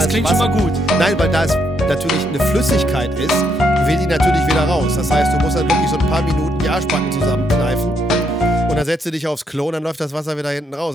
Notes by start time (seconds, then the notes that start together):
Already playing: F#3 F#5
0.00 F1 A#3 C#4 G#4
0.14 A#3 C#4 G#4, shaker
0.28 F#1 F#3 A#3 C#4 G#4 F#5, shaker
0.59 kick, shaker
0.75 A#3 C#4 G#4, shaker
0.88 F#3 A#3 C#4 G#4 D#5, finger snap, tambourine, shaker
1.05 A#3 C#4 G#4
1.19 F#1 F#3 A#3 C#4 G#4 C#5, kick, shaker
1.35 finger snap
1.48 D#5, kick, shaker
1.79 F#3 A#3 C#4 G#4 C#5, kick, shaker
1.96 shaker
2.09 F#3 A#3 C#4 G#4, finger snap, tambourine, shaker
2.26 A#3 C#4 G#4
2.39 C#2 F#3 G#3 C#4 F#4 D#5, shaker
2.55 G#3 C#4 F#4, shaker
2.69 C#3 F#3 G#3 C#4 F#4 C#5, kick, shaker
2.87 G#3 C#4 F#4
3.00 shaker
3.16 G#3 C#4 F#4, shaker
3.29 C#3 F#3 G#3 C#4 F#4 D#5, finger snap, tambourine, shaker
3.46 G#3 F#4
3.58 C#2 F#3 G#3 C#4 F#4 F5, shaker
3.76 finger snap, shaker
3.89 shaker
4.19 C#2 F#3 G#3 C#4 F#4 F#5, kick, shaker
4.50 C#2 C#3 F#3 G#3 C#4 F#4, finger snap, tambourine, shaker
4.67 G#3 C#4 F#4
4.80 B1 F#3 G#3 C#4 F#4, shaker
4.96 G#3 C#4 F#4
5.10 C#2 C#3 F#3 G#3 C#4 F#4 F#5, shaker
5.40 kick, shaker
5.57 G#3 C#4 F#4, shaker
5.70 C#3 F#3 G#3 C#4 F#4 G#5, finger snap, tambourine, shaker
5.87 G#3 C#4 F#4
6.00 C#2 F#3 G#3 C#4 F#4, kick, shaker
6.16 finger snap, shaker
6.30 kick, shaker
6.60 F#3 G#3 C#4 F#4, kick, shaker
6.77 shaker
6.89 C#3 F#3 G#3 C#4 F#4, finger snap, tambourine, shaker
7.20 G#1 F#3 G#3 C#4 F#4 D#5, shaker
7.37 G#3 C#4 F#4
7.49 A#1 A#2 F3 A#3 D4 F4 D5, kick, shaker
7.66 A#3 D4 F4
7.81 shaker
7.96 A#3 D4 F4, shaker
8.10 A#2 F3 A#3 D4 F4 D#5, snare, tambourine, shaker
8.26 A#3 D4 F4
8.40 A#1 F3 A#3 D4 F4 F5, shaker
8.57 shaker
8.70 shaker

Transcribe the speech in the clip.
Das klingt Wasser. schon mal gut. Nein, weil da es natürlich eine Flüssigkeit ist, will die natürlich wieder raus. Das heißt, du musst dann Ja. wirklich so ein paar Minuten die Arschbacken zusammenkneifen. Und dann setzt du dich aufs Klo und dann läuft das Wasser wieder hinten raus.